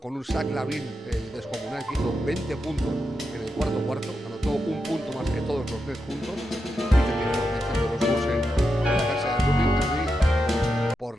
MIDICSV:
0, 0, Header, 1, 6, 480
1, 0, Start_track
1, 0, Key_signature, -2, "minor"
1, 0, Tempo, 413223
1, 347, Time_signature, 4, 2, 24, 8
1, 12707, End_track
2, 0, Start_track
2, 0, Title_t, "Trumpet section"
2, 0, Program_c, 0, 61
2, 8032, Note_on_c, 0, 67, 76
2, 8034, Note_on_c, 0, 79, 64
2, 8037, Note_on_c, 0, 81, 82
2, 8039, Note_on_c, 0, 77, 68
2, 9367, Note_off_c, 0, 67, 0
2, 9368, Note_off_c, 0, 79, 0
2, 9369, Note_off_c, 0, 81, 0
2, 9370, Note_off_c, 0, 77, 0
2, 10257, Note_on_c, 0, 78, 88
2, 10261, Note_on_c, 0, 62, 80
2, 10261, Note_on_c, 0, 70, 88
2, 10261, Note_on_c, 0, 80, 98
2, 10871, Note_off_c, 0, 78, 0
2, 10873, Note_off_c, 0, 80, 0
2, 10874, Note_off_c, 0, 62, 0
2, 10874, Note_off_c, 0, 70, 0
2, 11861, Note_on_c, 0, 70, 73
2, 11861, Note_on_c, 0, 79, 74
2, 11865, Note_on_c, 0, 74, 69
2, 12707, Note_off_c, 0, 70, 0
2, 12707, Note_off_c, 0, 74, 0
2, 12707, Note_off_c, 0, 79, 0
2, 12707, End_track
3, 0, Start_track
3, 0, Title_t, "Saxophone section"
3, 0, Program_c, 1, 65
3, 7879, Note_on_c, 1, 75, 72
3, 7880, Note_on_c, 1, 66, 60
3, 7881, Note_on_c, 1, 60, 63
3, 7887, Note_on_c, 1, 69, 63
3, 8025, Note_off_c, 1, 75, 0
3, 8026, Note_off_c, 1, 66, 0
3, 8027, Note_off_c, 1, 60, 0
3, 8030, Note_off_c, 1, 69, 0
3, 8030, Note_on_c, 1, 57, 67
3, 8032, Note_on_c, 1, 62, 72
3, 8032, Note_on_c, 1, 65, 72
3, 8034, Note_on_c, 1, 72, 78
3, 8169, Note_off_c, 1, 57, 0
3, 8170, Note_off_c, 1, 62, 0
3, 8171, Note_off_c, 1, 65, 0
3, 8172, Note_off_c, 1, 72, 0
3, 8344, Note_on_c, 1, 69, 76
3, 8346, Note_on_c, 1, 70, 87
3, 8348, Note_on_c, 1, 53, 83
3, 8351, Note_on_c, 1, 62, 76
3, 8787, Note_off_c, 1, 69, 0
3, 8788, Note_off_c, 1, 70, 0
3, 8789, Note_off_c, 1, 53, 0
3, 8790, Note_off_c, 1, 62, 0
3, 8829, Note_on_c, 1, 72, 76
3, 8831, Note_on_c, 1, 62, 64
3, 8834, Note_on_c, 1, 57, 70
3, 8837, Note_on_c, 1, 65, 68
3, 8964, Note_off_c, 1, 57, 0
3, 8970, Note_off_c, 1, 62, 0
3, 8978, Note_on_c, 1, 57, 73
3, 8980, Note_on_c, 1, 70, 87
3, 8984, Note_on_c, 1, 62, 71
3, 8986, Note_on_c, 1, 53, 70
3, 8992, Note_off_c, 1, 72, 0
3, 8996, Note_off_c, 1, 65, 0
3, 9120, Note_off_c, 1, 57, 0
3, 9121, Note_off_c, 1, 70, 0
3, 9124, Note_off_c, 1, 62, 0
3, 9126, Note_off_c, 1, 53, 0
3, 9300, Note_on_c, 1, 74, 97
3, 9306, Note_on_c, 1, 65, 78
3, 9307, Note_on_c, 1, 58, 76
3, 9309, Note_on_c, 1, 69, 78
3, 9744, Note_off_c, 1, 74, 0
3, 9748, Note_off_c, 1, 58, 0
3, 9748, Note_off_c, 1, 65, 0
3, 9749, Note_off_c, 1, 69, 0
3, 9773, Note_on_c, 1, 65, 67
3, 9776, Note_on_c, 1, 57, 76
3, 9779, Note_on_c, 1, 62, 70
3, 9782, Note_on_c, 1, 72, 76
3, 9901, Note_off_c, 1, 65, 0
3, 9903, Note_off_c, 1, 57, 0
3, 9904, Note_off_c, 1, 62, 0
3, 9906, Note_off_c, 1, 72, 0
3, 9907, Note_on_c, 1, 71, 59
3, 9946, Note_on_c, 1, 66, 80
3, 9947, Note_off_c, 1, 71, 0
3, 9950, Note_on_c, 1, 62, 76
3, 9954, Note_on_c, 1, 56, 77
3, 9958, Note_on_c, 1, 73, 91
3, 10250, Note_off_c, 1, 56, 0
3, 10250, Note_off_c, 1, 66, 0
3, 10254, Note_off_c, 1, 73, 0
3, 10258, Note_off_c, 1, 62, 0
3, 10264, Note_on_c, 1, 56, 88
3, 10264, Note_on_c, 1, 66, 84
3, 10268, Note_on_c, 1, 73, 91
3, 10272, Note_on_c, 1, 74, 100
3, 10700, Note_off_c, 1, 73, 0
3, 10713, Note_on_c, 1, 73, 84
3, 10718, Note_on_c, 1, 68, 86
3, 10720, Note_on_c, 1, 62, 82
3, 10725, Note_on_c, 1, 78, 89
3, 10740, Note_off_c, 1, 56, 0
3, 10740, Note_off_c, 1, 66, 0
3, 10744, Note_off_c, 1, 74, 0
3, 11684, Note_off_c, 1, 73, 0
3, 11687, Note_off_c, 1, 68, 0
3, 11688, Note_off_c, 1, 62, 0
3, 11689, Note_on_c, 1, 66, 72
3, 11690, Note_off_c, 1, 78, 0
3, 11691, Note_on_c, 1, 76, 94
3, 11693, Note_on_c, 1, 61, 78
3, 11699, Note_on_c, 1, 70, 80
3, 11849, Note_off_c, 1, 66, 0
3, 11850, Note_off_c, 1, 76, 0
3, 11851, Note_off_c, 1, 61, 0
3, 11854, Note_off_c, 1, 70, 0
3, 11865, Note_on_c, 1, 62, 81
3, 11865, Note_on_c, 1, 72, 83
3, 11869, Note_on_c, 1, 57, 82
3, 11870, Note_on_c, 1, 65, 75
3, 12165, Note_off_c, 1, 62, 0
3, 12175, Note_off_c, 1, 72, 0
3, 12175, Note_on_c, 1, 55, 81
3, 12176, Note_on_c, 1, 70, 95
3, 12178, Note_off_c, 1, 57, 0
3, 12178, Note_off_c, 1, 65, 0
3, 12179, Note_on_c, 1, 62, 82
3, 12182, Note_on_c, 1, 63, 78
3, 12655, Note_off_c, 1, 55, 0
3, 12655, Note_off_c, 1, 70, 0
3, 12657, Note_off_c, 1, 62, 0
3, 12658, Note_off_c, 1, 63, 0
3, 12707, End_track
4, 0, Start_track
4, 0, Title_t, "Grand piano"
4, 0, Program_c, 2, 0
4, 332, Note_on_c, 2, 45, 39
4, 349, Note_on_c, 2, 55, 38
4, 369, Note_on_c, 2, 60, 37
4, 377, Note_on_c, 2, 63, 36
4, 398, Note_on_c, 2, 69, 47
4, 1552, Note_on_c, 2, 72, 30
4, 1679, Note_on_c, 2, 74, 37
4, 1700, Note_off_c, 2, 72, 0
4, 1813, Note_on_c, 2, 75, 40
4, 1841, Note_off_c, 2, 74, 0
4, 1930, Note_on_c, 2, 79, 42
4, 2018, Note_off_c, 2, 75, 0
4, 2065, Note_on_c, 2, 81, 40
4, 2120, Note_off_c, 2, 79, 0
4, 2188, Note_on_c, 2, 84, 42
4, 2198, Note_off_c, 2, 81, 0
4, 2259, Note_off_c, 2, 45, 0
4, 2267, Note_off_c, 2, 55, 0
4, 2278, Note_off_c, 2, 60, 0
4, 2281, Note_off_c, 2, 63, 0
4, 2286, Note_on_c, 2, 38, 40
4, 2292, Note_off_c, 2, 69, 0
4, 2292, Note_on_c, 2, 46, 40
4, 2302, Note_on_c, 2, 54, 40
4, 2311, Note_on_c, 2, 60, 40
4, 2326, Note_on_c, 2, 63, 38
4, 2333, Note_on_c, 2, 70, 48
4, 2336, Note_off_c, 2, 84, 0
4, 3246, Note_on_c, 2, 48, 35
4, 3248, Note_on_c, 2, 51, 33
4, 3261, Note_on_c, 2, 58, 34
4, 3262, Note_on_c, 2, 62, 32
4, 3278, Note_on_c, 2, 69, 38
4, 4142, Note_on_c, 2, 45, 43
4, 4172, Note_on_c, 2, 55, 41
4, 4193, Note_off_c, 2, 60, 0
4, 4196, Note_off_c, 2, 38, 0
4, 4196, Note_off_c, 2, 48, 0
4, 4197, Note_off_c, 2, 51, 0
4, 4199, Note_off_c, 2, 46, 0
4, 4203, Note_off_c, 2, 58, 0
4, 4204, Note_off_c, 2, 54, 0
4, 4204, Note_off_c, 2, 62, 0
4, 4210, Note_on_c, 2, 60, 40
4, 4212, Note_off_c, 2, 69, 0
4, 4216, Note_off_c, 2, 63, 0
4, 4219, Note_off_c, 2, 70, 0
4, 4246, Note_on_c, 2, 63, 38
4, 4272, Note_on_c, 2, 69, 48
4, 5137, Note_off_c, 2, 55, 0
4, 5154, Note_on_c, 2, 55, 38
4, 5162, Note_on_c, 2, 57, 33
4, 5166, Note_on_c, 2, 62, 35
4, 5181, Note_on_c, 2, 67, 39
4, 5480, Note_on_c, 2, 79, 36
4, 5642, Note_on_c, 2, 75, 41
4, 5719, Note_off_c, 2, 79, 0
4, 5785, Note_on_c, 2, 74, 43
4, 5924, Note_off_c, 2, 75, 0
4, 5930, Note_on_c, 2, 72, 40
4, 6030, Note_off_c, 2, 74, 0
4, 6040, Note_on_c, 2, 38, 39
4, 6045, Note_off_c, 2, 45, 0
4, 6063, Note_on_c, 2, 45, 33
4, 6082, Note_on_c, 2, 54, 38
4, 6091, Note_off_c, 2, 60, 0
4, 6109, Note_on_c, 2, 60, 35
4, 6110, Note_off_c, 2, 55, 0
4, 6113, Note_off_c, 2, 63, 0
4, 6114, Note_off_c, 2, 57, 0
4, 6116, Note_off_c, 2, 62, 0
4, 6123, Note_off_c, 2, 67, 0
4, 6130, Note_on_c, 2, 63, 36
4, 6149, Note_off_c, 2, 69, 0
4, 6160, Note_on_c, 2, 70, 46
4, 6182, Note_off_c, 2, 72, 0
4, 7993, Note_off_c, 2, 38, 0
4, 8004, Note_off_c, 2, 45, 0
4, 8014, Note_off_c, 2, 54, 0
4, 8027, Note_off_c, 2, 60, 0
4, 8036, Note_on_c, 2, 62, 44
4, 8038, Note_off_c, 2, 63, 0
4, 8044, Note_on_c, 2, 58, 47
4, 8048, Note_on_c, 2, 65, 43
4, 8050, Note_on_c, 2, 69, 49
4, 8053, Note_off_c, 2, 70, 0
4, 8310, Note_off_c, 2, 62, 0
4, 8315, Note_off_c, 2, 58, 0
4, 8317, Note_off_c, 2, 65, 0
4, 8318, Note_off_c, 2, 69, 0
4, 9302, Note_on_c, 2, 65, 51
4, 9303, Note_on_c, 2, 58, 56
4, 9305, Note_on_c, 2, 62, 46
4, 9311, Note_on_c, 2, 69, 58
4, 9451, Note_off_c, 2, 65, 0
4, 9452, Note_off_c, 2, 58, 0
4, 9453, Note_off_c, 2, 62, 0
4, 9456, Note_off_c, 2, 69, 0
4, 9945, Note_on_c, 2, 61, 51
4, 9951, Note_on_c, 2, 62, 48
4, 9953, Note_on_c, 2, 68, 57
4, 9958, Note_on_c, 2, 66, 50
4, 10224, Note_off_c, 2, 61, 0
4, 10228, Note_off_c, 2, 62, 0
4, 10229, Note_off_c, 2, 68, 0
4, 10231, Note_off_c, 2, 66, 0
4, 11201, Note_on_c, 2, 61, 54
4, 11211, Note_on_c, 2, 66, 47
4, 11213, Note_on_c, 2, 62, 46
4, 11214, Note_on_c, 2, 68, 59
4, 11360, Note_off_c, 2, 61, 0
4, 11365, Note_off_c, 2, 66, 0
4, 11366, Note_off_c, 2, 62, 0
4, 11367, Note_off_c, 2, 68, 0
4, 12707, End_track
5, 0, Start_track
5, 0, Title_t, "Upright bass"
5, 0, Program_c, 3, 32
5, 8033, Note_on_c, 3, 31, 76
5, 8942, Note_off_c, 3, 31, 0
5, 8985, Note_on_c, 3, 38, 75
5, 9898, Note_off_c, 3, 38, 0
5, 9959, Note_on_c, 3, 34, 84
5, 10399, Note_off_c, 3, 34, 0
5, 10412, Note_on_c, 3, 32, 71
5, 10864, Note_off_c, 3, 32, 0
5, 10910, Note_on_c, 3, 30, 79
5, 11354, Note_off_c, 3, 30, 0
5, 11375, Note_on_c, 3, 38, 66
5, 11826, Note_off_c, 3, 38, 0
5, 11866, Note_on_c, 3, 39, 78
5, 12312, Note_off_c, 3, 39, 0
5, 12330, Note_on_c, 3, 46, 78
5, 12707, Note_off_c, 3, 46, 0
5, 12707, End_track
6, 0, Start_track
6, 0, Title_t, "Drums"
6, 349, Note_on_c, 9, 36, 26
6, 353, Note_on_c, 9, 51, 45
6, 465, Note_off_c, 9, 36, 0
6, 469, Note_off_c, 9, 51, 0
6, 830, Note_on_c, 9, 44, 45
6, 830, Note_on_c, 9, 51, 50
6, 947, Note_off_c, 9, 44, 0
6, 947, Note_off_c, 9, 51, 0
6, 1303, Note_on_c, 9, 51, 46
6, 1304, Note_on_c, 9, 36, 28
6, 1419, Note_off_c, 9, 51, 0
6, 1420, Note_off_c, 9, 36, 0
6, 1781, Note_on_c, 9, 37, 51
6, 1783, Note_on_c, 9, 44, 44
6, 1783, Note_on_c, 9, 51, 49
6, 1897, Note_off_c, 9, 37, 0
6, 1899, Note_off_c, 9, 44, 0
6, 1899, Note_off_c, 9, 51, 0
6, 2096, Note_on_c, 9, 51, 35
6, 2212, Note_off_c, 9, 51, 0
6, 2263, Note_on_c, 9, 36, 27
6, 2264, Note_on_c, 9, 51, 46
6, 2379, Note_off_c, 9, 36, 0
6, 2380, Note_off_c, 9, 51, 0
6, 2741, Note_on_c, 9, 44, 51
6, 2741, Note_on_c, 9, 51, 49
6, 2857, Note_off_c, 9, 44, 0
6, 2857, Note_off_c, 9, 51, 0
6, 3060, Note_on_c, 9, 51, 34
6, 3176, Note_off_c, 9, 51, 0
6, 3225, Note_on_c, 9, 36, 30
6, 3231, Note_on_c, 9, 51, 42
6, 3341, Note_off_c, 9, 36, 0
6, 3347, Note_off_c, 9, 51, 0
6, 3710, Note_on_c, 9, 37, 51
6, 3712, Note_on_c, 9, 44, 55
6, 3712, Note_on_c, 9, 51, 48
6, 3826, Note_off_c, 9, 37, 0
6, 3828, Note_off_c, 9, 44, 0
6, 3828, Note_off_c, 9, 51, 0
6, 4032, Note_on_c, 9, 51, 33
6, 4148, Note_off_c, 9, 51, 0
6, 4189, Note_on_c, 9, 36, 26
6, 4197, Note_on_c, 9, 51, 51
6, 4305, Note_off_c, 9, 36, 0
6, 4313, Note_off_c, 9, 51, 0
6, 4676, Note_on_c, 9, 44, 44
6, 4676, Note_on_c, 9, 51, 51
6, 4792, Note_off_c, 9, 44, 0
6, 4792, Note_off_c, 9, 51, 0
6, 5144, Note_on_c, 9, 36, 28
6, 5145, Note_on_c, 9, 51, 50
6, 5260, Note_off_c, 9, 36, 0
6, 5262, Note_off_c, 9, 51, 0
6, 5629, Note_on_c, 9, 37, 56
6, 5631, Note_on_c, 9, 44, 42
6, 5631, Note_on_c, 9, 51, 53
6, 5745, Note_off_c, 9, 37, 0
6, 5748, Note_off_c, 9, 44, 0
6, 5748, Note_off_c, 9, 51, 0
6, 5947, Note_on_c, 9, 51, 34
6, 6063, Note_off_c, 9, 51, 0
6, 6107, Note_on_c, 9, 36, 27
6, 6116, Note_on_c, 9, 51, 47
6, 6224, Note_off_c, 9, 36, 0
6, 6233, Note_off_c, 9, 51, 0
6, 6590, Note_on_c, 9, 44, 45
6, 6590, Note_on_c, 9, 51, 49
6, 6706, Note_off_c, 9, 44, 0
6, 6706, Note_off_c, 9, 51, 0
6, 6907, Note_on_c, 9, 51, 35
6, 7024, Note_off_c, 9, 51, 0
6, 7072, Note_on_c, 9, 38, 36
6, 7188, Note_off_c, 9, 38, 0
6, 7222, Note_on_c, 9, 38, 43
6, 7338, Note_off_c, 9, 38, 0
6, 7391, Note_on_c, 9, 38, 54
6, 7507, Note_off_c, 9, 38, 0
6, 7558, Note_on_c, 9, 38, 52
6, 7561, Note_on_c, 9, 44, 55
6, 7674, Note_off_c, 9, 38, 0
6, 7677, Note_off_c, 9, 44, 0
6, 7716, Note_on_c, 9, 38, 51
6, 7833, Note_off_c, 9, 38, 0
6, 7870, Note_on_c, 9, 38, 62
6, 7987, Note_off_c, 9, 38, 0
6, 8033, Note_on_c, 9, 36, 62
6, 8033, Note_on_c, 9, 49, 65
6, 8149, Note_off_c, 9, 49, 0
6, 8150, Note_off_c, 9, 36, 0
6, 8522, Note_on_c, 9, 44, 48
6, 8522, Note_on_c, 9, 51, 58
6, 8638, Note_off_c, 9, 44, 0
6, 8638, Note_off_c, 9, 51, 0
6, 8836, Note_on_c, 9, 51, 38
6, 8952, Note_off_c, 9, 51, 0
6, 8994, Note_on_c, 9, 36, 31
6, 8998, Note_on_c, 9, 51, 56
6, 9110, Note_off_c, 9, 36, 0
6, 9114, Note_off_c, 9, 51, 0
6, 9304, Note_on_c, 9, 38, 73
6, 9306, Note_on_c, 9, 51, 58
6, 9420, Note_off_c, 9, 38, 0
6, 9422, Note_off_c, 9, 51, 0
6, 9480, Note_on_c, 9, 44, 51
6, 9596, Note_off_c, 9, 44, 0
6, 9793, Note_on_c, 9, 51, 41
6, 9909, Note_off_c, 9, 51, 0
6, 9956, Note_on_c, 9, 36, 29
6, 9971, Note_on_c, 9, 51, 56
6, 10072, Note_off_c, 9, 36, 0
6, 10087, Note_off_c, 9, 51, 0
6, 10440, Note_on_c, 9, 44, 51
6, 10440, Note_on_c, 9, 51, 58
6, 10557, Note_off_c, 9, 44, 0
6, 10557, Note_off_c, 9, 51, 0
6, 10908, Note_on_c, 9, 36, 31
6, 10915, Note_on_c, 9, 51, 55
6, 11024, Note_off_c, 9, 36, 0
6, 11031, Note_off_c, 9, 51, 0
6, 11396, Note_on_c, 9, 37, 57
6, 11399, Note_on_c, 9, 44, 55
6, 11399, Note_on_c, 9, 51, 63
6, 11513, Note_off_c, 9, 37, 0
6, 11515, Note_off_c, 9, 44, 0
6, 11515, Note_off_c, 9, 51, 0
6, 11708, Note_on_c, 9, 51, 44
6, 11825, Note_off_c, 9, 51, 0
6, 11866, Note_on_c, 9, 36, 30
6, 11872, Note_on_c, 9, 51, 54
6, 11982, Note_off_c, 9, 36, 0
6, 11988, Note_off_c, 9, 51, 0
6, 12182, Note_on_c, 9, 38, 73
6, 12184, Note_on_c, 9, 51, 65
6, 12298, Note_off_c, 9, 38, 0
6, 12300, Note_off_c, 9, 51, 0
6, 12345, Note_on_c, 9, 44, 52
6, 12462, Note_off_c, 9, 44, 0
6, 12661, Note_on_c, 9, 51, 40
6, 12707, Note_off_c, 9, 51, 0
6, 12707, End_track
0, 0, End_of_file